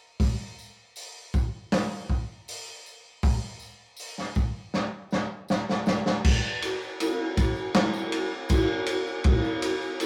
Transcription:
0.20 kick, open hi-hat, tambourine
0.59 tambourine
0.96 open hi-hat, tambourine
1.34 kick, tambourine
1.72 snare, open hi-hat, tambourine
2.09 kick, tambourine
2.48 open hi-hat, tambourine
2.86 tambourine
3.23 kick, open hi-hat, tambourine
3.60 tambourine
3.97 open hi-hat, tambourine
4.18 snare
4.35 kick, tambourine
4.74 snare, tambourine
5.11 snare, tambourine
5.48 snare, tambourine
5.69 snare
5.86 snare, tambourine
6.06 snare
6.24 kick, crash, tambourine
6.44 tambourine
6.62 ride, tambourine
6.82 tambourine
7.00 ride, tambourine
7.37 kick, ride, tambourine
7.56 tambourine
7.74 snare, ride, tambourine
7.94 tambourine
8.12 ride
8.49 kick, ride, tambourine
8.86 ride, tambourine
9.07 tambourine
9.24 kick, ride, tambourine
9.44 tambourine
9.62 ride, tambourine
9.82 tambourine
10.00 ride, tambourine

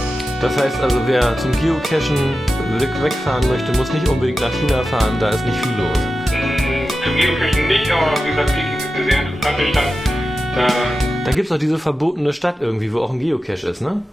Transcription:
Already playing: B1 A3 D4 F#4 A4 B4
0.11 muted clean electric guitar stroke
0.27 B1, muted clean electric guitar stroke, closed hi-hat
0.42 A3 D4 F#4 A4 B4 D5
0.58 cross-stick, closed hi-hat
0.74 B1 F#4 A4 D5
0.90 B2 A3 D4 F#4 A4 B4 D5, kick, closed hi-hat
1.06 muted clean electric guitar stroke
1.22 B1 E4, muted clean electric guitar stroke, kick, closed hi-hat
1.37 A3 D4 F#4 A4 C#5 D5
1.53 C#2 D4 F#4 A4 D5, kick, closed hi-hat
1.69 muted clean electric guitar stroke
1.85 B4, muted clean electric guitar stroke, cross-stick, closed hi-hat
2.00 B1 A3 D4 F#4 A4 B4 D5
2.16 F#1 F#4 A4 D5, closed hi-hat
2.32 E1 A4, muted clean electric guitar stroke
2.47 A1 F#3 C#4 E4 F#4 A4 C#5, kick, closed hi-hat
2.64 muted clean electric guitar stroke
2.79 A1, muted clean electric guitar stroke, closed hi-hat
2.95 F#3 C#4 E4 A4 C#5
3.11 muted clean electric guitar stroke, cross-stick, closed hi-hat
3.26 A1 E4 A4 C#5
3.42 A2 F#3 C#4 E4 A4 C#5, kick, closed hi-hat
3.74 muted clean electric guitar stroke, kick, closed hi-hat
3.89 F#3 C#4 E4 A4 C#5
4.05 F#2 E4 A4 C#5, kick, closed hi-hat
4.21 muted clean electric guitar stroke
4.37 B1 B4, muted clean electric guitar stroke, cross-stick, closed hi-hat
4.52 F#3 C#4 E4 A4 C#5
4.69 E1 E4 A4 C#5, kick, closed hi-hat
4.85 A4, muted clean electric guitar stroke
5.00 A1 E3 B3 C#4 E4 F#4 A4 B4 C#5, kick, closed hi-hat
5.16 muted clean electric guitar stroke
5.32 A1, muted clean electric guitar stroke, closed hi-hat
5.47 E3 B3 C#4 E4 A4 B4 C#5
5.63 cross-stick, closed hi-hat
5.79 A1 E4 B4 C#5
5.95 A2 E3 B3 C#4 E4 A4 B4 C#5, kick, closed hi-hat
6.11 muted clean electric guitar stroke
6.26 A1 E4, muted clean electric guitar stroke, kick, closed hi-hat
6.42 E3 B3 C#4 E4 A4 B4 C#5
6.58 B1 C#4 E4 B4 C#5, kick, closed hi-hat
6.74 muted clean electric guitar stroke
6.90 B4, muted clean electric guitar stroke, cross-stick, closed hi-hat
7.05 A1 E3 B3 C#4 E4 A4 B4 C#5
7.21 F#1 E4 B4 C#5, closed hi-hat
7.37 E1 A4
7.53 A1 D3 A3 C#4 D4 F#4 C#5, kick, closed hi-hat
7.69 muted clean electric guitar stroke
7.84 A1, muted clean electric guitar stroke, closed hi-hat
8.00 D3 A3 C#4 D4 F#4 G#4 C#5
8.16 F#4, cross-stick, closed hi-hat
8.32 A1 D4 F#4 C#5
8.47 A2 D3 A3 C#4 D4 F#4 C#5, kick, closed hi-hat
8.63 muted clean electric guitar stroke
8.79 muted clean electric guitar stroke, closed hi-hat
8.95 D3 A3 C#4 D4 F4 F#4 C#5
9.02 F#4
9.11 F#2 D4 F#4 C#5, kick, closed hi-hat
9.27 muted clean electric guitar stroke
9.42 C#2 B4, muted clean electric guitar stroke, cross-stick, closed hi-hat
9.58 D3 A3 C#4 D4 E4 F#4 C#5
9.74 F#1 D4 F#4 C#5, kick, open hi-hat
9.92 A4
10.05 B1 D3 A3 B3 F#4 A4 D5, kick, closed hi-hat
10.21 muted clean electric guitar stroke
10.37 B1, muted clean electric guitar stroke, closed hi-hat
10.53 D3 A3 B3 F#4 A4 D5
10.69 snare, closed hi-hat
10.84 B1 F#4 A4 D5
11.00 B2 D3 A3 B3 F#4 A4 D5, kick, closed hi-hat
11.16 muted clean electric guitar stroke

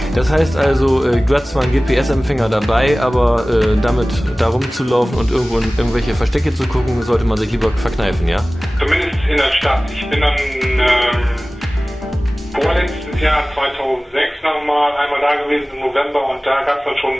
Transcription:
Already playing: E1 E3 D4 E4 B4
0.01 F#3 G3 B3 D4 E4, open hi-hat
0.13 kick, closed hi-hat
0.27 closed hi-hat, high woodblock
0.38 E2, open hi-hat
0.52 closed hi-hat
0.62 G5, kick, clap, closed hi-hat
0.77 closed hi-hat, high woodblock
0.88 open hi-hat
1.02 closed hi-hat
1.13 A1 A3 G4 E5, kick, closed hi-hat
1.38 open hi-hat, high woodblock
1.52 A1, closed hi-hat
1.62 A5, kick, clap, closed hi-hat
1.77 G3 A3 D4 E4 G4, closed hi-hat
1.88 A1 E5, open hi-hat
2.02 G3 A3 D4 E4 G4, closed hi-hat
2.13 kick, closed hi-hat
2.27 closed hi-hat
2.38 A2, open hi-hat
2.52 closed hi-hat
2.63 kick, clap, closed hi-hat
2.77 G3 A3 D4 E4 G4, closed hi-hat
2.88 open hi-hat
3.02 closed hi-hat, high woodblock
3.13 A1 C#5, kick, closed hi-hat
3.27 closed hi-hat
3.38 open hi-hat, high woodblock
3.52 A1, closed hi-hat
3.63 kick, clap, closed hi-hat
3.77 G3 A3 D4 E4 G4, closed hi-hat
3.88 A1, open hi-hat
4.01 G3 A3 D4 E4 G4, open hi-hat
4.13 kick, closed hi-hat
4.27 clap, closed hi-hat, high woodblock
4.38 E2, open hi-hat
4.52 A2, closed hi-hat
4.63 clap, closed hi-hat
4.77 closed hi-hat, high woodblock
4.88 open hi-hat, high tom
5.02 closed hi-hat, mid tom
5.13 E1, kick, closed hi-hat, crash, downlifter
5.38 open hi-hat, high woodblock
5.52 E1, closed hi-hat
5.63 kick, clap, closed hi-hat
5.77 G3 B3 D4 E4 F#4, closed hi-hat
5.88 E1, open hi-hat
6.02 G3 B3 D4 E4 F#4, closed hi-hat
6.13 kick, closed hi-hat
6.27 closed hi-hat
6.38 E2, open hi-hat
6.52 closed hi-hat
6.63 kick, clap, closed hi-hat
6.76 G3 B3 D4 E4 F#4, closed hi-hat
6.88 open hi-hat
7.02 closed hi-hat, high woodblock
7.13 E1, kick, closed hi-hat
7.27 closed hi-hat
7.38 open hi-hat, high woodblock
7.52 E1, closed hi-hat
7.62 kick, clap, closed hi-hat
7.77 G3 B3 D4 E4 F#4, closed hi-hat
7.88 E1, open hi-hat
8.01 G3 B3 D4 E4 F#4, closed hi-hat
8.13 kick, closed hi-hat
8.27 clap, closed hi-hat
8.38 E2, open hi-hat
8.52 closed hi-hat
8.63 kick, clap, closed hi-hat
8.77 closed hi-hat, high woodblock
8.88 open hi-hat
9.02 closed hi-hat
9.13 kick, closed hi-hat
9.38 open hi-hat, high woodblock
9.52 closed hi-hat
9.62 kick, clap, closed hi-hat
9.77 G3 A3 D4 E4 G4, closed hi-hat
9.88 open hi-hat
10.01 G3 A3 D4 E4 G4, closed hi-hat
10.13 kick, closed hi-hat
10.27 closed hi-hat
10.38 open hi-hat
10.52 closed hi-hat
10.62 kick, clap, closed hi-hat
10.76 G3 A3 D4 E4 G4, closed hi-hat
10.88 open hi-hat
11.02 closed hi-hat, high woodblock
11.13 kick, closed hi-hat
11.27 closed hi-hat
11.38 open hi-hat, high woodblock
11.52 closed hi-hat
11.62 kick, clap, closed hi-hat
11.76 G3 A3 D4 E4 G4, closed hi-hat
11.88 open hi-hat
12.01 G3 A3 D4 E4 G4, closed hi-hat
12.13 kick, closed hi-hat
12.27 clap, closed hi-hat
12.38 open hi-hat
12.52 closed hi-hat
12.62 kick, clap, closed hi-hat
12.77 G3 A3 D4 E4 G4, closed hi-hat, high woodblock
12.88 open hi-hat
13.02 closed hi-hat
13.12 E1 G3 B3 D4 E4 F#4, kick, crash

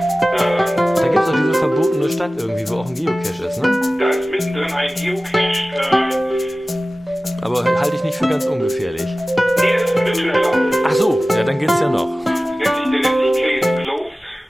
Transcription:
Already playing: F3 E4
0.00 F5, shaker
0.09 G5, shaker
0.19 C5 F5, shaker
0.28 E5
0.38 F3 A4 D5, shaker
0.48 C5
0.58 G4 E5
0.66 D5, shaker
0.76 F3 F4 C5, shaker
0.85 D5, shaker
0.94 E4 C5, shaker
1.03 B4
1.13 G4 A4
1.23 G4, shaker
1.33 C4 A4 B4
1.42 G4
1.53 F4 C5, shaker
1.62 E4
1.72 F4 G4
1.81 G4, shaker
1.91 F4, shaker
2.00 E4, shaker
2.09 F3, shaker
2.39 shaker
2.49 D5
2.58 shaker
2.66 F3, shaker
2.86 shaker
2.96 shaker
3.06 F3 A4
3.25 shaker
3.45 D5
3.53 shaker
3.62 C4 B4
3.73 shaker
3.81 C4, shaker
4.00 G4
4.12 shaker
4.22 shaker
4.39 F3, shaker
4.69 shaker
4.77 D5
4.89 shaker
4.96 F3, shaker
5.16 shaker
5.25 shaker
5.34 F3 A4
5.54 shaker
5.72 D5
5.83 shaker
5.91 C4 G4
6.10 C5, shaker
6.30 G4
6.39 shaker
6.49 shaker
6.68 F3, shaker
7.07 D5
7.16 shaker
7.24 F3, shaker
7.45 shaker
7.55 shaker
7.63 F3 C5
7.84 shaker
8.01 D5
8.12 shaker
8.20 C4 E5
8.32 shaker
8.40 C5, shaker
8.60 G4
8.69 shaker
8.80 shaker
8.98 F3, shaker
9.18 E5, shaker
9.28 C5, shaker
9.37 B4
9.47 C5, shaker
9.57 F3 C5 D5, shaker
9.66 B4, shaker
9.76 A4, shaker
9.86 B4, shaker
9.94 F3 A4 C5, shaker
10.06 A4, shaker
10.13 E4, shaker
10.24 F4
10.34 G4 C5
10.43 A4, shaker
10.53 C4 B4, shaker
10.63 A4
10.71 G4 C5, shaker
10.81 A4
10.91 G4 B4, shaker
11.01 A4, shaker
11.11 G4, shaker
11.20 F4, shaker
11.29 F3 A4 C5, shaker
11.68 F4 G4, shaker
11.87 C4
11.98 shaker
12.26 C4 E4, shaker
12.35 shaker
12.45 E5, shaker
12.65 D4, shaker
12.74 shaker
12.85 C4, shaker
13.03 C4 C5, shaker
13.23 G4
13.34 shaker
13.42 C5
13.61 F3 A4 C5, shaker

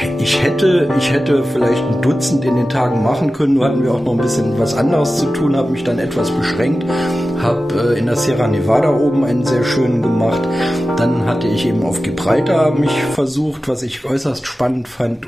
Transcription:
Already playing: D3 C4 F4 A4 D5
0.32 D3 C4 F4 A4 D5
0.89 C3 C4 D#4 A#4 D5
1.60 C3 C4 D#4 A#4 D5
2.47 D5 A#5
2.76 C5 A5
2.91 A#4 G5
3.04 G4 D#5
3.61 D3 A#3 F4 G4 C5
4.18 D3 A#3 F4 G4 C5
4.61 A4 F5
4.76 A#4 G5
4.90 A4 F5
5.05 F4 D5
5.17 F3 C4 D#4 G4 G#4
5.26 A4
6.18 F3 C4 D#4 G4 A4
6.88 F3 C4 D#4 G4 A4
7.45 D3 D4 F4 A4 C5
8.16 D3 D4 F4 A4 C5
8.73 D3 D4 F4 A4 C5
9.45 D3 D4 F4 A4 C5
10.02 F3 C4 D#4 G4 A#4
10.31 F3 C4 D#4 G4 A#4
10.59 F3 C4 D#4 G4 C5
10.88 F3 C4 D#4 G4 A#4
12.28 C3 C4 D4 D#4 F4 A#4
12.85 C3 C4 D4 D#4 F4 A#4

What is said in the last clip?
ich hätte, ich hätte vielleicht ein Dutzend in den Tagen machen können, nur hatten wir auch noch ein bisschen was anderes zu tun, habe mich dann etwas beschränkt habe äh, in der Sierra Nevada oben einen sehr schönen gemacht. Dann hatte ich eben auf Gibraltar mich versucht, was ich äußerst spannend fand.